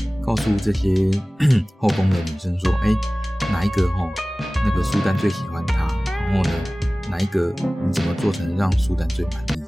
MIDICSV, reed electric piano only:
0, 0, Header, 1, 2, 480
1, 0, Start_track
1, 0, Key_signature, -5, "minor"
1, 0, Tempo, 759494
1, 1671, Time_signature, 4, 2, 24, 8
1, 6034, End_track
2, 0, Start_track
2, 0, Title_t, "Reed electric piano"
2, 0, Program_c, 0, 4
2, 0, Note_on_c, 0, 49, 76
2, 0, Note_on_c, 0, 54, 65
2, 0, Note_on_c, 0, 58, 68
2, 0, Note_on_c, 0, 61, 84
2, 911, Note_off_c, 0, 49, 0
2, 921, Note_off_c, 0, 54, 0
2, 932, Note_off_c, 0, 58, 0
2, 943, Note_off_c, 0, 61, 0
2, 2980, Note_on_c, 0, 49, 74
2, 2999, Note_on_c, 0, 53, 73
2, 3021, Note_on_c, 0, 56, 67
2, 3042, Note_on_c, 0, 48, 83
2, 4753, Note_off_c, 0, 49, 0
2, 4762, Note_off_c, 0, 53, 0
2, 4764, Note_on_c, 0, 49, 90
2, 4773, Note_off_c, 0, 56, 0
2, 4784, Note_off_c, 0, 48, 0
2, 4784, Note_on_c, 0, 53, 77
2, 4805, Note_on_c, 0, 56, 80
2, 4827, Note_on_c, 0, 60, 94
2, 5485, Note_off_c, 0, 49, 0
2, 5495, Note_off_c, 0, 53, 0
2, 5506, Note_off_c, 0, 56, 0
2, 5516, Note_off_c, 0, 60, 0
2, 6034, End_track
0, 0, End_of_file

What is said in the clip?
告诉这些后宫的女生说，哎，哪一个吼？那个苏丹最喜欢他，然后呢，哪一个你怎么做成让苏丹最满意？